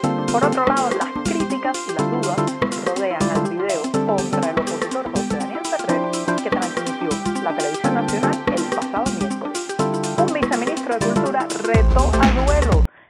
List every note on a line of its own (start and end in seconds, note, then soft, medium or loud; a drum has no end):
0.00 0.39 D3 medium
0.00 0.39 G3 medium
0.00 0.39 A#3 medium
0.00 0.07 C4 medium
0.00 0.39 C4 medium
0.00 0.39 F4 medium
0.00 0.39 A4 medium
0.00 3.95 C5 medium
0.00 3.95 C6 medium
0.00 closed hi-hat medium
0.00 cabasa soft
0.18 0.21 D4 medium
0.28 0.34 F4 medium
0.28 open hi-hat loud
0.28 high conga medium
0.28 cabasa medium
0.42 0.52 D3 loud
0.42 0.52 G3 medium
0.42 0.53 A#3 medium
0.42 0.53 C4 medium
0.42 0.53 F4 medium
0.42 0.45 G4 medium
0.42 0.53 A4 loud
0.42 closed hi-hat soft
0.42 cabasa soft
0.52 0.56 C4 medium
0.52 closed hi-hat medium
0.52 cabasa soft
0.67 0.71 D4 loud
0.67 cross-stick medium
0.67 high conga medium
0.67 low conga medium
0.77 0.86 F4 medium
0.77 open hi-hat loud
0.77 cabasa medium
0.91 0.95 G4 medium
0.91 cross-stick medium
0.91 closed hi-hat soft
0.91 cabasa soft
1.01 1.10 C4 medium
1.01 closed hi-hat medium
1.01 cabasa soft
1.16 1.18 D4 medium
1.16 high conga medium
1.26 1.32 F4 medium
1.26 open hi-hat loud
1.26 high conga medium
1.26 low conga medium
1.26 cabasa medium
1.40 1.44 G4 loud
1.40 closed hi-hat medium
1.40 low conga medium
1.40 cabasa soft
1.50 1.54 C4 medium
1.50 cabasa soft
1.65 1.69 D4 medium
1.74 1.83 F4 medium
1.74 open hi-hat loud
1.74 cabasa medium
1.89 1.93 G4 medium
1.89 closed hi-hat soft
1.89 cabasa soft
1.98 2.34 D3 medium
1.98 2.34 G3 medium
1.98 2.02 C4 medium
1.98 2.34 E4 medium
1.98 2.34 F4 medium
1.98 2.34 A4 medium
1.98 closed hi-hat medium
1.98 cabasa soft
2.13 2.16 E4 medium
2.23 2.29 F4 medium
2.23 open hi-hat loud
2.23 cabasa medium
2.37 2.48 D3 loud
2.37 2.48 G3 medium
2.37 2.48 E4 medium
2.37 2.48 F4 medium
2.37 2.40 G4 medium
2.37 2.48 A4 loud
2.37 closed hi-hat soft
2.37 cabasa soft
2.47 2.51 C4 medium
2.47 closed hi-hat medium
2.47 cabasa soft
2.62 2.66 E4 loud
2.62 cross-stick medium
2.62 high conga medium
2.62 low conga medium
2.72 2.81 F4 medium
2.72 open hi-hat loud
2.72 cabasa medium
2.87 2.91 G4 medium
2.87 cross-stick medium
2.87 closed hi-hat soft
2.87 cabasa soft
2.96 3.05 C4 medium
2.96 closed hi-hat medium
2.96 cabasa soft
3.11 3.13 E4 medium
3.20 3.33 D3 medium
3.20 3.33 G3 medium
3.20 3.33 E4 medium
3.20 3.33 F4 medium
3.20 3.30 G4 medium
3.20 3.33 D5 medium
3.20 open hi-hat loud
3.20 low conga medium
3.20 cabasa medium
3.35 3.45 D3 medium
3.35 3.45 G3 medium
3.35 3.45 E4 medium
3.35 3.45 F4 medium
3.35 3.41 G4 medium
3.35 3.45 A4 loud
3.35 closed hi-hat soft
3.35 low conga medium
3.35 cabasa soft
3.45 3.54 G4 medium
3.45 cabasa soft
3.60 3.64 F4 medium
3.69 3.75 E5 loud
3.69 open hi-hat loud
3.69 cabasa medium
3.84 3.86 C4 medium
3.84 closed hi-hat soft
3.84 cabasa soft
3.93 4.29 D3 medium
3.93 4.29 G3 medium
3.93 3.97 C4 medium
3.93 4.29 C4 medium
3.93 11.75 G4 medium
3.93 4.30 A4 medium
3.93 11.76 G5 medium
3.93 closed hi-hat medium
3.93 cabasa soft
4.08 4.11 E4 medium
4.18 4.24 G4 medium
4.18 open hi-hat medium
4.18 high conga medium
4.18 cabasa medium
4.32 4.43 D3 loud
4.32 4.43 G3 medium
4.32 4.43 C4 medium
4.32 4.35 A4 medium
4.32 4.43 A4 loud
4.32 closed hi-hat soft
4.32 cabasa soft
4.43 4.46 C4 medium
4.43 closed hi-hat medium
4.43 cabasa soft
4.57 4.61 E4 medium
4.57 cross-stick medium
4.57 high conga medium
4.57 low conga medium
4.67 4.76 G4 medium
4.67 open hi-hat loud
4.67 cabasa medium
4.82 4.86 A4 medium
4.82 cross-stick medium
4.82 closed hi-hat soft
4.82 cabasa soft
4.91 5.00 C4 medium
4.91 closed hi-hat medium
4.91 cabasa soft
5.06 5.08 E4 medium
5.06 high conga medium
5.15 5.22 G4 medium
5.15 open hi-hat loud
5.15 high conga medium
5.15 low conga medium
5.15 cabasa medium
5.30 5.34 A4 loud
5.30 closed hi-hat soft
5.30 low conga medium
5.30 cabasa soft
5.40 5.44 C4 medium
5.40 cabasa soft
5.55 5.59 E4 medium
5.65 5.74 E4 medium
5.65 open hi-hat loud
5.65 cabasa medium
5.79 5.83 F4 medium
5.79 closed hi-hat soft
5.79 cabasa soft
5.89 6.24 F3 medium
5.89 5.93 C4 medium
5.89 6.24 D4 medium
5.89 6.25 E4 medium
5.89 6.25 C5 medium
5.89 closed hi-hat medium
5.89 cabasa soft
6.04 6.06 D4 medium
6.13 6.19 E4 medium
6.13 open hi-hat medium
6.13 cabasa medium
6.27 6.38 F3 loud
6.27 6.38 D4 medium
6.27 6.38 E4 medium
6.27 6.30 F4 medium
6.27 6.38 C5 loud
6.27 closed hi-hat soft
6.27 cabasa soft
6.38 6.41 C4 medium
6.38 closed hi-hat medium
6.38 cabasa soft
6.52 6.56 D4 medium
6.52 cross-stick medium
6.52 high conga medium
6.52 low conga medium
6.62 6.71 E4 medium
6.62 open hi-hat loud
6.62 cabasa medium
6.77 6.81 F4 medium
6.77 cross-stick medium
6.77 closed hi-hat soft
6.77 cabasa soft
6.87 6.95 C4 medium
6.87 closed hi-hat medium
6.87 cabasa soft
7.01 7.04 D4 medium
7.11 7.17 E4 medium
7.11 open hi-hat loud
7.11 low conga medium
7.11 cabasa medium
7.26 7.30 F4 loud
7.26 closed hi-hat medium
7.26 low conga medium
7.26 cabasa soft
7.35 7.39 C4 medium
7.35 cabasa soft
7.50 7.54 D4 medium
7.60 7.69 F4 medium
7.60 open hi-hat loud
7.60 cabasa medium
7.74 7.78 G4 medium
7.74 closed hi-hat soft
7.74 cabasa soft
7.84 8.19 D3 medium
7.84 8.19 G3 medium
7.84 8.20 A#3 medium
7.84 7.88 C4 medium
7.84 8.20 C4 medium
7.84 8.20 F4 medium
7.84 8.20 A4 loud
7.84 closed hi-hat medium
7.84 cabasa soft
7.99 8.01 D4 medium
8.08 8.14 F4 medium
8.08 open hi-hat medium
8.08 high conga medium
8.08 cabasa medium
8.23 8.33 D3 loud
8.23 8.33 G3 medium
8.23 8.33 A#3 medium
8.23 8.33 C4 medium
8.23 8.33 F4 medium
8.23 8.25 G4 medium
8.23 8.33 A4 loud
8.23 closed hi-hat soft
8.23 cabasa soft
8.33 8.36 C4 medium
8.33 closed hi-hat medium
8.33 cabasa soft
8.47 8.51 D4 loud
8.47 cross-stick medium
8.47 high conga medium
8.47 low conga medium
8.57 8.66 F4 medium
8.57 open hi-hat loud
8.57 cabasa medium
8.72 8.76 G4 medium
8.72 cross-stick medium
8.72 closed hi-hat medium
8.72 cabasa soft
8.82 8.91 C4 medium
8.82 closed hi-hat medium
8.82 cabasa soft
8.96 8.99 D4 medium
8.96 high conga medium
9.06 9.12 F4 medium
9.06 open hi-hat medium
9.06 high conga medium
9.06 low conga medium
9.06 cabasa medium
9.21 9.25 G4 loud
9.21 closed hi-hat medium
9.21 low conga medium
9.21 cabasa soft
9.30 9.34 C4 medium
9.30 cabasa soft
9.45 9.49 D4 medium
9.55 9.64 F4 medium
9.55 open hi-hat loud
9.55 cabasa medium
9.69 9.73 G4 medium
9.69 closed hi-hat medium
9.69 cabasa soft
9.79 10.14 D3 medium
9.79 10.15 G3 medium
9.79 9.83 C4 medium
9.79 10.15 E4 medium
9.79 10.15 F4 medium
9.79 10.15 A4 medium
9.79 closed hi-hat medium
9.79 cabasa soft
9.94 9.96 E4 medium
9.94 cabasa soft
10.04 10.10 F4 medium
10.04 open hi-hat medium
10.04 cabasa medium
10.18 10.28 D3 loud
10.18 10.28 G3 medium
10.18 10.28 E4 medium
10.18 10.28 F4 medium
10.18 10.21 G4 medium
10.18 10.28 A4 loud
10.18 closed hi-hat soft
10.18 cabasa soft
10.28 10.32 C4 medium
10.28 closed hi-hat medium
10.28 cabasa soft
10.42 10.47 E4 loud
10.42 cross-stick medium
10.42 high conga medium
10.42 low conga medium
10.42 cabasa soft
10.52 10.61 F4 medium
10.52 open hi-hat loud
10.52 cabasa medium
10.67 10.71 G4 medium
10.67 cross-stick medium
10.67 closed hi-hat medium
10.67 cabasa soft
10.77 10.86 C4 medium
10.77 closed hi-hat medium
10.77 cabasa soft
10.91 10.94 E4 medium
10.91 cabasa soft
11.01 11.13 D3 medium
11.01 11.13 G3 medium
11.01 11.14 E4 medium
11.01 11.14 F4 medium
11.01 11.05 G4 medium
11.01 11.14 D5 medium
11.01 open hi-hat loud
11.01 low conga medium
11.01 cabasa medium
11.15 11.26 D3 medium
11.15 11.26 G3 medium
11.15 11.26 E4 medium
11.15 11.22 F4 loud
11.15 11.26 F4 medium
11.15 11.26 A4 loud
11.15 closed hi-hat medium
11.15 low conga medium
11.15 cabasa soft
11.26 11.31 G4 medium
11.26 cabasa soft
11.40 11.44 E4 loud
11.40 cabasa soft
11.50 11.59 E4 medium
11.50 open hi-hat medium
11.50 cabasa medium
11.64 11.67 F4 loud
11.64 closed hi-hat medium
11.64 cabasa soft
11.74 12.15 D2 loud
11.74 12.10 A3 medium
11.74 11.78 C4 medium
11.74 12.10 G4 medium
11.74 12.10 C5 loud
11.74 kick loud
11.74 closed hi-hat medium
11.74 impact medium
11.74 cabasa soft
11.89 11.91 E4 medium
11.89 snare soft
11.99 12.05 G4 medium
11.99 closed hi-hat medium
11.99 open hi-hat loud
11.99 high conga medium
11.99 cabasa medium
12.13 12.43 A1 medium
12.13 12.23 A3 loud
12.13 12.23 G4 medium
12.13 12.16 A4 medium
12.13 12.24 C5 loud
12.13 snare medium
12.13 closed hi-hat medium
12.13 cabasa soft
12.23 12.27 C4 medium
12.23 kick loud
12.23 snare loud
12.23 closed hi-hat medium
12.23 cabasa soft
12.37 12.42 E4 loud
12.37 snare medium
12.47 12.80 D2 loud
12.47 12.56 G4 medium
12.47 closed hi-hat medium
12.47 open hi-hat loud
12.47 cabasa medium
12.62 12.66 A4 medium
12.62 cross-stick medium
12.62 closed hi-hat medium
12.62 cabasa soft
12.72 12.81 C4 medium
12.72 kick loud
12.72 closed hi-hat medium
12.72 cabasa soft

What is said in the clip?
Por otro lado, las críticas y las dudas rodean al video contra el opositor José Daniel Ferrer que transmitió la televisión nacional el pasado miércoles. Un viceministro de Cultura retó a duelo